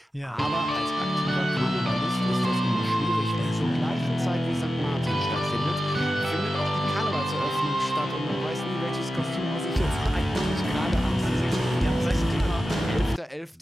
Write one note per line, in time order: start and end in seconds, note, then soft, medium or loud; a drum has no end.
0.39 1.25 D3 medium
0.39 1.56 D3 medium
0.39 1.26 A3 medium
0.39 1.26 D4 medium
0.39 0.69 C5 medium
0.68 1.28 D5 medium
0.97 1.56 F#3 medium
1.27 1.55 D3 medium
1.27 1.57 A3 medium
1.27 1.55 A3 medium
1.27 1.55 D4 medium
1.27 1.55 F#5 medium
1.56 2.42 B2 medium
1.56 2.73 B2 medium
1.56 2.43 F#3 medium
1.56 2.43 B3 medium
1.56 1.87 E5 medium
1.86 2.74 D4 medium
1.86 2.44 D5 medium
2.16 2.74 F#3 medium
2.44 2.72 B2 medium
2.44 2.72 F#3 medium
2.44 2.72 B3 medium
2.44 2.74 B3 medium
2.44 3.28 C5 medium
2.73 3.59 A2 medium
2.73 3.62 A2 medium
2.73 3.60 E3 medium
2.73 3.60 A3 medium
3.32 3.62 E3 medium
3.61 4.47 E2 medium
3.61 5.08 E2 medium
3.61 4.48 B2 medium
3.61 4.49 E3 medium
3.91 5.08 E4 medium
4.20 5.08 B3 medium
4.50 5.06 E2 medium
4.50 5.07 B2 medium
4.50 5.08 E3 medium
4.50 5.07 E3 medium
4.79 5.68 G3 medium
5.07 5.94 G2 medium
5.07 6.54 G2 medium
5.07 5.95 D3 medium
5.07 5.96 G3 medium
5.07 5.35 B4 medium
5.36 5.91 D5 medium
5.68 6.82 G3 medium
5.95 6.82 G2 medium
5.95 6.83 D3 medium
5.95 6.82 G3 medium
5.95 7.11 B3 medium
5.95 6.24 F#5 medium
6.25 7.42 G4 medium
6.25 6.52 E5 medium
6.54 7.42 D4 medium
6.54 7.10 D5 medium
6.83 7.41 G2 medium
6.83 7.41 D3 medium
6.83 7.42 G3 medium
7.12 7.42 B3 medium
7.12 7.97 C5 medium
7.41 8.88 C3 medium
7.41 8.28 C3 medium
7.41 8.29 G3 medium
7.41 8.28 C4 medium
8.00 9.16 E3 medium
8.29 9.17 C3 medium
8.29 9.45 G3 medium
8.29 9.17 G3 medium
8.29 9.16 C4 medium
8.59 9.76 G4 medium
8.88 9.76 E4 medium
9.17 9.75 C3 medium
9.17 9.76 E3 medium
9.17 9.75 G3 medium
9.17 9.76 C4 medium
9.46 9.76 G3 medium
9.76 10.03 D2 medium
9.76 10.93 D3 medium
9.76 10.62 D3 medium
9.76 10.63 A3 medium
9.76 10.63 D4 medium
9.76 kick loud
9.76 open hi-hat medium
10.06 10.32 D2 medium
10.06 kick medium
10.06 open hi-hat soft
10.34 10.62 D2 medium
10.34 10.93 F#3 medium
10.34 snare loud
10.34 open hi-hat medium
10.64 10.91 A#1 medium
10.64 10.93 D3 medium
10.64 10.93 A3 medium
10.64 10.92 A3 medium
10.64 10.92 D4 medium
10.64 open hi-hat soft
10.93 11.20 B1 medium
10.93 11.80 B2 medium
10.93 12.10 B2 medium
10.93 11.80 F#3 medium
10.93 11.79 B3 medium
10.93 kick loud
10.93 open hi-hat medium
11.22 11.50 E2 medium
11.22 12.10 D4 medium
11.22 open hi-hat soft
11.51 11.79 B1 medium
11.51 12.11 F#3 medium
11.51 snare medium
11.51 open hi-hat medium
11.81 12.08 G#1 medium
11.81 12.10 B2 medium
11.81 12.09 F#3 medium
11.81 12.09 B3 medium
11.81 12.11 B3 medium
11.81 kick medium
11.81 open hi-hat soft
12.10 12.37 A1 medium
12.10 12.97 A2 medium
12.10 12.99 A2 medium
12.10 12.97 E3 medium
12.10 12.98 A3 medium
12.10 kick medium
12.10 open hi-hat medium
12.40 12.67 A1 medium
12.40 kick medium
12.40 open hi-hat soft
12.69 12.96 D2 medium
12.69 12.99 E3 medium
12.69 snare medium
12.69 open hi-hat medium
12.98 13.16 E1 medium
12.98 13.16 E2 medium
12.98 13.16 B2 medium
12.98 13.16 E3 medium
12.98 kick medium
12.98 open hi-hat soft